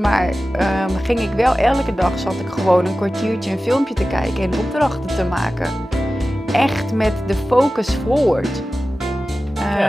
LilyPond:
<<
  \new Staff \with { instrumentName = "Grand piano" } { \time 7/8 \key c \mixolydian \tempo 4 = 107 c'4 d'4 e'4 a'8 | c'4 d'4 e'4 a'8 | c'4 d'4 e'4 a'8 | c'4 d'4 e'4 a'8 |
c'4 d'4 f'4 a'8 | }
  \new Staff \with { instrumentName = "Hollow-body jazz guitar" } { \time 7/8 \key c \mixolydian <g bes d' e'>2.~ <g bes d' e'>8 | <g bes d' e'>2.~ <g bes d' e'>8 | <g bes d' e'>2.~ <g bes d' e'>8 | <g bes d' e'>2.~ <g bes d' e'>8 |
<g a c' d'>2.~ <g a c' d'>8 | }
  \new Staff \with { instrumentName = "Analog synth bass" } { \clef bass \time 7/8 \key c \mixolydian c,4. c,8 c,8 bes,,4 | g,4 g,2~ g,8 | c,4. c,8 c,8 bes,,4 | g,4 g,2~ g,8 |
c,4. c,8 c,8 d,4 | }
  \new DrumStaff \with { instrumentName = "Drums" } \drummode { \time 7/8 <hh bd>8 hh8 <hh sn>8 hh8 hh8 hh8 hh8 | <hh bd>8 hh8 <hh sn>8 hh8 <hh sn>8 hh8 hh8 | <hh bd>8 hh8 <hh sn>8 hh8 hh8 hh8 hh8 | <hh bd>8 <hh bd>8 <hh sn>8 hh8 <hh bd>8 <hh bd>8 hh8 |
<hh bd>8 hh8 <hh sn>8 hh8 hh8 hh8 hh8 | }
>>